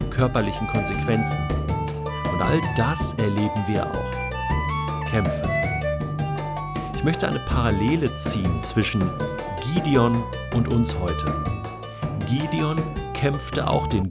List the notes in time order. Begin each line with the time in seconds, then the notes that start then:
Already playing: D5
0.00 G1, high bongo, low bongo, high conga, maracas
0.18 G4, high conga, maracas
0.37 D4, high bongo, high conga, maracas
0.56 G4 G5, high conga, maracas
0.75 high bongo, high conga, maracas
0.93 D2 G4, high bongo, high conga, maracas
1.13 F#5, high bongo, maracas
1.31 D5, high bongo, high conga, maracas
1.50 D2, high bongo, low bongo, low conga, maracas
1.68 A4, low conga, maracas
1.87 high bongo, high conga, maracas
2.06 D5 B5, high conga, maracas
2.25 high bongo, high conga, maracas
2.43 D2 F#4, high bongo, high conga, low conga, maracas
2.63 A5, high bongo, high conga, low conga, maracas
2.81 D5, high bongo, high conga, maracas
3.00 E2, high bongo, low bongo, high conga, maracas
3.19 B4, high conga, maracas
3.37 D4, high bongo, high conga, maracas
3.56 G4, high conga, maracas
3.75 high bongo, high conga, maracas
3.93 B1 B4, high bongo, high conga, maracas
4.12 G5, high bongo, high conga, maracas
4.31 D5 A5, high bongo, high conga, maracas
4.50 D2 B5, high bongo, low bongo, high conga, maracas
4.68 A4 C#6, maracas
4.87 D6, high bongo, high conga, maracas
5.02 A5
5.06 D5, high conga, maracas
5.14 F#5
5.25 D5, high bongo, high conga, maracas
5.44 D2 F#4 E5, high bongo, high conga, low conga, maracas
5.62 F#5, high bongo, high conga, low conga, maracas
5.81 D5, high bongo, high conga, maracas
6.00 G1, high bongo, low bongo, high conga, maracas
6.19 G4, high conga, maracas
6.38 D4, high bongo, maracas
6.56 F#4, high conga, maracas
6.75 high bongo, high conga, maracas
6.94 B1 G4, high bongo, high conga, maracas
7.13 high bongo, high conga, maracas
7.32 D5, high bongo, high conga, maracas
7.50 D2, high bongo, low bongo, high conga, maracas
7.69 A4, high conga, maracas
7.88 high bongo, high conga, maracas
8.07 D5, high bongo, high conga, maracas
8.25 high bongo, high conga, maracas
8.44 A1 F#4, high bongo, low conga, maracas
8.63 high bongo, high conga, maracas
8.82 D5, high bongo, high conga, maracas
9.00 E1, high bongo, low bongo, high conga, maracas
9.20 B4, high conga, maracas
9.38 D4, high bongo, high conga, maracas
9.57 G4, high bongo, high conga, maracas
9.76 high bongo, high conga, maracas
9.95 B1 B4, high conga, maracas
10.14 high bongo, high conga, maracas
10.33 D5, high bongo, high conga, maracas
10.51 D2, high bongo, low bongo, high conga, maracas
10.71 A4, high bongo, high conga, maracas
10.89 high bongo, high conga, maracas
11.08 D5, high bongo, high conga, maracas
11.27 high bongo, high conga, maracas
11.45 A1 F#4, high bongo, low conga, maracas
11.64 high bongo, high conga, maracas
11.83 D5, high bongo, high conga, maracas
12.02 G1, high bongo, low bongo, high conga, maracas
12.21 G4, high conga, maracas
12.40 D4, high bongo, high conga, maracas
12.58 F#4, high bongo, high conga, maracas
12.77 high bongo, high conga, maracas
12.96 B1 G4, high conga, maracas
13.15 high bongo, high conga, maracas
13.33 D5, high bongo, high conga, maracas
13.52 D2, high bongo, low bongo, high conga, maracas
13.71 A4, high bongo, high conga, maracas
13.90 high bongo, high conga, maracas